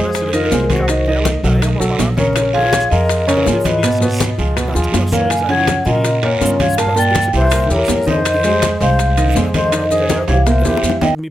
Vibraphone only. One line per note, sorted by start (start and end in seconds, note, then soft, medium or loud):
0.00 0.34 C5 medium
0.34 0.72 A#4 medium
0.71 1.05 C5 medium
2.17 2.52 C#5 medium
2.53 2.92 F5 loud
2.90 3.29 D#5 medium
3.27 3.66 C#5 medium
3.65 3.99 D#5 medium
5.13 5.32 F5 medium
5.30 5.39 G#5 medium
5.49 5.87 F#5 medium
5.86 6.20 D#5 medium
6.24 6.61 C#5 medium
6.60 6.77 F5 medium
6.79 6.98 A5 loud
6.98 7.35 G5 loud
7.35 7.72 E5 medium
7.72 8.09 C#5 medium
8.09 8.84 D#5 medium
8.82 9.33 F5 medium
9.55 9.93 D#5 medium
9.93 10.30 C5 medium
10.29 10.47 F5 medium
10.46 10.98 E5 medium
11.02 11.10 G5 medium